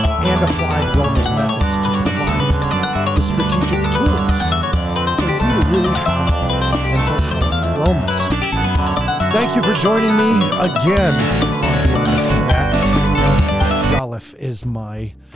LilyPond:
<<
  \new Staff \with { instrumentName = "Clean electric guitar" } { \time 7/8 \key d \major \tempo 4 = 135 e''8 b'16 cis''16 d''16 g'16 a'16 b'8 cis''16 d''16 fis''16 e''16 cis''16 | d''8 b'16 cis''16 d''16 g'16 a'16 b'8 cis''16 d''16 fis''16 e''16 cis''16 | d''8 b'16 cis''16 d''16 g'16 a'16 b'8 cis''16 d''16 fis''16 e''16 cis''16 | d''8 b'16 c''16 d''16 g'16 a'16 b'8 c''16 d''16 f''16 e''16 d''16 |
d''8 b'16 c''16 d''16 g'16 a'16 b'8 c''16 d''16 f''16 e''16 d''16 | e''8 b'16 cis''16 d''16 g'16 a'16 b'8 cis''16 d''16 fis''16 e''16 cis''16 | e''8 b'16 cis''16 d''16 g'16 a'16 b'8 cis''16 d''16 fis''16 e''16 cis''16 | fis''8 e''16 cis''16 d''16 b'16 a'16 cis''8 d''16 fis''16 d''16 cis''16 b'16 |
g''8 e''16 cis''16 d''16 b'16 a'16 cis''8 d''16 g''16 e''16 cis''16 b'16 | }
  \new Staff \with { instrumentName = "Clean electric guitar" } { \time 7/8 \key d \major << { g8 d'8 e'8 g2 | <d b d' fis'>4 fis'8 b4 d'8 fis'8 | r8 d'8 fis'8 b4 d'8 fis'8 | r8 c'8 d'8 a4 c'8 d'8~ |
d'8 c'8 d'8 a2 | r8 e'8 d'16 e'16 b4 e'8 fis'8 | r8 d'16 e'16 e'8 b2 | fis'8 cis'4 fis'4 cis'8 fis'8 |
fis'8 d'4 a'4 d'8 fis'8 | } \\ { <a, d>2 cis8 b,8 a,8 | g,2 d4. | g,2 d4. | f,2 f4. |
f,2 d,8 e,8 f,8 | fis,2 d4. | fis,2 g,8 fis,8 e,8 | d,4 d4. a,4 |
g,4 d4. d4 | } >> }
  \new Staff \with { instrumentName = "Overdriven electric guitar" } { \clef bass \time 7/8 \key d \major r2. r8 | r2. r8 | r2. r8 | r2. r8 |
r2. r8 | r2. r8 | r2. r8 | r8 <d fis a d'>8 r8 <d fis a d'>8 r8 <d fis a d'>8 r8 |
r8 <d g b d'>8 r8 <d g b d'>8 r8 <d g b d'>8 r8 | }
  \new Staff \with { instrumentName = "Fingered electric bass" } { \clef bass \time 7/8 \key d \major r16 e,4.~ e,16 g,16 a,8 a,8 r16 | g,4 fis,16 r16 d,16 cis8. fis,16 r16 g,8 | r16 d,4.~ d,16 fis,16 g,8 e,8 r16 | f,4 d,16 r16 c,16 a,8. d,16 r16 f,8 |
r16 c,4.~ c,16 d,16 f,8 e,8 r16 | fis,4 b,,16 r16 a,,16 fis,8. b,,16 r16 fis,16 r16 | r2. r8 | d,8 r16 a,,8 r16 d,8. d,8 r16 gis,,16 r16 |
g,,8. g,,8. g,,8 r16 g,8 r16 g,,8 | }
  \new DrumStaff \with { instrumentName = "Drums" } \drummode { \time 7/8 <hh bd>8 hh8 <hh sn>8 hh8 <hh bd>8 <hh bd sn>8 hh8 | <hh bd>8 hh8 <hh sn>8 <hh sn>8 <hh bd>8 hh8 hh8 | <hh bd>8 <hh sn>8 <hh sn>8 hh8 <hh bd>8 <hh bd>8 hh8 | <hh bd>8 hh8 <hh sn>8 hh8 <hh bd>8 hh8 hh8 |
<hh bd>8 hh8 <hh sn>8 <hh sn>8 <hh bd>8 <hh bd sn>8 hh8 | <hh bd>8 hh8 <hh sn>8 hh8 <hh bd>8 hh8 hh8 | r4 r4 r4. | <cymc bd>8 <hh sn>8 <hh sn>8 hh8 <hh bd>8 hh8 hh8 |
<hh bd>8 hh8 <hh sn>8 <hh sn>8 <hh bd sn>8 <hh bd sn>8 hh8 | }
>>